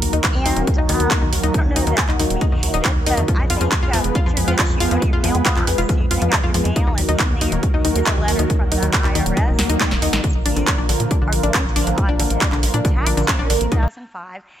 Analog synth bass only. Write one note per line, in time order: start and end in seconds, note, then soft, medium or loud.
0.02 0.09 D#2 medium
0.13 0.20 D#2 medium
0.35 0.42 D#2 medium
0.46 0.53 D#2 loud
0.56 0.63 D#1 loud
0.78 0.85 D#2 medium
0.89 0.96 D#2 loud
1.00 1.07 D#2 medium
1.22 1.29 D#2 medium
1.33 1.39 D#2 loud
1.43 1.50 D#2 medium
1.65 1.72 D#2 medium
1.76 1.83 D#2 medium
1.87 1.94 D#2 medium
2.09 2.16 D#2 medium
2.19 2.26 D#2 loud
2.30 2.37 D#1 medium
2.52 2.59 F2 medium
2.63 2.70 D#2 medium
2.74 2.81 D#1 medium
2.96 3.03 D#2 medium
3.06 3.13 D#2 medium
3.17 3.24 F2 medium
3.39 3.46 F2 medium
3.50 3.57 F2 loud
3.61 3.68 F2 medium
3.83 3.90 F2 medium
3.93 4.00 F2 loud
4.04 4.11 F1 medium
4.26 4.33 F2 medium
4.37 4.44 F2 loud
4.48 4.55 F2 medium
4.70 4.76 F2 medium
4.80 4.87 F2 loud
4.91 4.98 F2 medium
5.13 5.20 F2 medium
5.24 5.31 F2 loud
5.35 5.42 F2 medium
5.57 5.63 F2 medium
5.67 5.74 F2 loud
5.78 5.85 F1 loud
6.00 6.07 F2 medium
6.11 6.18 F2 loud
6.22 6.29 F2 medium
6.43 6.50 F2 medium
6.54 6.61 F2 medium
6.65 6.72 F2 medium
6.87 6.94 D#2 medium
6.98 7.05 D#2 loud
7.09 7.16 D#2 medium
7.30 7.37 D#2 medium
7.41 7.48 D#2 loud
7.52 7.59 D#1 medium
7.74 7.81 D#2 medium
7.85 7.92 D#2 loud
7.96 8.03 D#2 medium
8.17 8.24 D#2 medium
8.28 8.35 D#2 loud
8.39 8.46 D#2 medium
8.61 8.68 D#2 medium
8.72 8.79 D#2 loud
8.82 8.89 D#2 medium
9.04 9.11 D#2 medium
9.15 9.22 D#2 loud
9.26 9.33 D#1 loud
9.48 9.55 D#1 medium
9.59 9.66 D#2 loud
9.69 9.76 D#2 medium
9.91 9.98 D#1 medium
10.02 10.09 D#2 loud
10.13 10.20 A#1 medium
10.35 10.42 A#1 medium
10.46 10.53 A#1 loud
10.56 10.63 A#1 medium
10.78 10.85 A#1 medium
10.89 10.96 A#1 loud
11.00 11.07 A#2 loud
11.22 11.29 A#1 medium
11.33 11.39 A#1 medium
11.43 11.50 A#1 medium
11.65 11.72 A#1 medium
11.76 11.83 A#1 loud
11.87 11.94 A#1 medium
12.09 12.16 A#1 medium
12.19 12.26 A#1 loud
12.30 12.37 A#1 medium
12.52 12.59 A#1 medium
12.63 12.70 A#1 loud
12.74 12.81 A#2 loud
12.96 13.03 A#1 medium
13.06 13.13 A#1 loud
13.17 13.24 A#1 medium
13.39 13.46 A#1 medium
13.50 13.57 A#1 loud
13.61 13.68 A#1 medium
13.83 13.88 D#2 medium